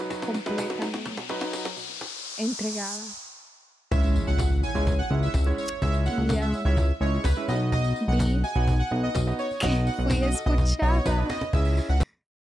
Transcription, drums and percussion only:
0.10 cajon bass, cajon slap, tambourine
0.22 cajon slap, tambourine
0.34 cajon slap, tambourine
0.46 cajon slap, tambourine
0.58 cajon bass, cajon slap, tambourine
0.70 cajon slap
0.82 cajon slap, tambourine
0.94 cajon slap, tambourine
1.06 cajon bass, cajon slap, tambourine
1.17 cajon slap
1.29 cajon slap
1.41 cajon slap, tambourine
1.53 cajon slap, tambourine
1.65 cajon slap
1.77 cajon slap, tambourine
1.89 cajon slap, tambourine
2.01 cajon bass, cajon slap
3.92 cajon bass, tambourine
4.04 tambourine
4.16 cajon slap, tambourine
4.27 cajon slap, tambourine
4.39 cajon bass, cajon slap, tambourine
4.51 cajon slap
4.63 cajon slap, tambourine
4.75 tambourine
4.87 cajon bass, tambourine
4.99 cajon slap
5.23 tambourine
5.34 cajon bass, cajon slap, tambourine
5.58 cajon slap, tambourine
5.70 cajon slap
5.82 cajon bass, tambourine
5.94 tambourine
6.06 tambourine
6.18 cajon slap
6.29 cajon bass, cajon slap, tambourine
6.53 cajon slap, tambourine
6.77 cajon bass, tambourine
7.01 cajon slap
7.13 cajon slap
7.24 cajon bass, cajon slap, tambourine
7.37 cajon slap
7.48 tambourine
7.60 cajon slap
7.72 cajon bass, tambourine
7.84 tambourine
7.96 cajon slap, tambourine
8.08 cajon slap
8.19 cajon bass, cajon slap, tambourine
8.32 cajon slap
8.44 cajon slap, tambourine
8.67 cajon bass, tambourine
9.04 cajon slap
9.15 cajon bass, cajon slap, tambourine
9.39 cajon slap, tambourine
9.51 cajon slap, tambourine
9.63 cajon bass, tambourine
9.75 tambourine
9.87 tambourine
10.10 cajon bass, cajon slap, tambourine
10.34 tambourine
10.46 cajon slap, tambourine
10.58 cajon bass, tambourine
10.82 cajon slap
10.94 cajon slap, tambourine
11.06 cajon bass, cajon slap, tambourine
11.18 cajon slap
11.29 cajon slap, tambourine
11.41 cajon slap
11.53 cajon bass, tambourine
11.65 tambourine
11.77 tambourine
11.89 cajon slap, tambourine

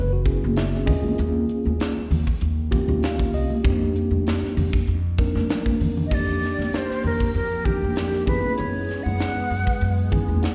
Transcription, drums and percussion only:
0.26 kick, closed hi-hat
0.42 high conga
0.56 snare, closed hi-hat
0.75 snare
0.87 kick, open hi-hat, low conga
1.04 high conga
1.18 closed hi-hat
1.49 closed hi-hat
1.65 high conga
1.80 snare, closed hi-hat
2.10 open hi-hat, low conga
2.27 kick
2.41 closed hi-hat
2.71 kick, closed hi-hat, low conga
2.88 high conga
3.03 snare, closed hi-hat
3.19 kick
3.34 open hi-hat
3.50 high conga
3.65 kick, closed hi-hat
3.81 high conga
3.96 closed hi-hat
4.12 high conga
4.27 snare, closed hi-hat
4.45 snare
4.57 open hi-hat, low conga
4.73 kick
4.87 closed hi-hat
5.18 kick, closed hi-hat
5.35 snare, high conga
5.49 snare, closed hi-hat, high conga
5.66 kick, high conga
5.80 open hi-hat, low conga
5.97 low conga
6.11 kick, crash
6.43 snare, closed hi-hat
6.59 snare, high conga
6.73 snare, closed hi-hat
6.91 snare
7.04 open hi-hat, low conga
7.20 kick
7.34 closed hi-hat
7.65 kick, closed hi-hat, low conga
7.82 high conga
7.96 snare, closed hi-hat
8.13 snare
8.27 kick, open hi-hat, low conga
8.45 high conga
8.58 closed hi-hat
8.89 snare, closed hi-hat
9.06 high conga
9.19 snare, closed hi-hat
9.50 open hi-hat
9.67 kick
9.81 closed hi-hat
10.12 kick, closed hi-hat, low conga
10.30 high conga
10.43 snare, closed hi-hat

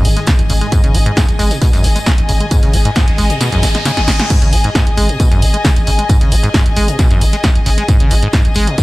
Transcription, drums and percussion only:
0.05 open hi-hat, tambourine
0.17 snare, closed hi-hat
0.27 kick, snare, closed hi-hat, tambourine
0.39 closed hi-hat
0.49 open hi-hat, tambourine
0.61 snare, closed hi-hat
0.72 kick, closed hi-hat, tambourine
0.84 closed hi-hat
0.95 open hi-hat, tambourine
1.06 closed hi-hat
1.17 kick, snare, closed hi-hat, tambourine
1.29 closed hi-hat
1.39 snare, open hi-hat, tambourine
1.51 snare, closed hi-hat, tambourine
1.61 kick, snare, closed hi-hat, tambourine
1.73 snare, closed hi-hat, tambourine
1.84 snare, open hi-hat, tambourine
1.95 snare, closed hi-hat, tambourine
2.06 kick, snare, closed hi-hat, tambourine
2.18 closed hi-hat
2.29 open hi-hat, tambourine
2.40 closed hi-hat
2.51 kick, closed hi-hat, tambourine
2.63 snare, closed hi-hat
2.73 open hi-hat, tambourine
2.85 closed hi-hat
2.96 kick, snare, closed hi-hat, tambourine
3.08 closed hi-hat
3.18 open hi-hat, tambourine
3.30 closed hi-hat
3.41 snare, closed hi-hat, tambourine
3.52 closed hi-hat
3.63 snare, open hi-hat, tambourine
3.75 snare, closed hi-hat
3.85 snare, closed hi-hat, tambourine
3.97 snare, closed hi-hat
4.08 snare, open hi-hat, tambourine
4.20 snare, closed hi-hat
4.30 kick, closed hi-hat, crash, tambourine
4.42 closed hi-hat
4.53 open hi-hat, tambourine
4.64 closed hi-hat
4.75 kick, snare, closed hi-hat, tambourine
4.87 closed hi-hat
4.97 open hi-hat, tambourine
5.09 closed hi-hat
5.20 kick, closed hi-hat, tambourine
5.32 closed hi-hat
5.42 open hi-hat, tambourine
5.54 closed hi-hat
5.64 kick, snare, closed hi-hat, tambourine
5.76 closed hi-hat
5.87 open hi-hat, tambourine
5.99 closed hi-hat
6.09 kick, closed hi-hat, tambourine
6.20 snare, closed hi-hat
6.32 open hi-hat, tambourine
6.44 closed hi-hat
6.54 kick, snare, closed hi-hat, tambourine
6.66 closed hi-hat
6.76 open hi-hat, tambourine
6.88 closed hi-hat
6.99 kick, snare, closed hi-hat, tambourine
7.11 closed hi-hat
7.21 open hi-hat, tambourine
7.33 snare, closed hi-hat
7.43 kick, snare, closed hi-hat, tambourine
7.55 closed hi-hat
7.66 open hi-hat, tambourine
7.78 snare, closed hi-hat
7.88 kick, closed hi-hat, tambourine
8.00 closed hi-hat
8.11 open hi-hat, tambourine
8.23 closed hi-hat
8.33 kick, snare, closed hi-hat, tambourine
8.45 closed hi-hat
8.55 open hi-hat, tambourine
8.67 closed hi-hat
8.78 kick, closed hi-hat, tambourine

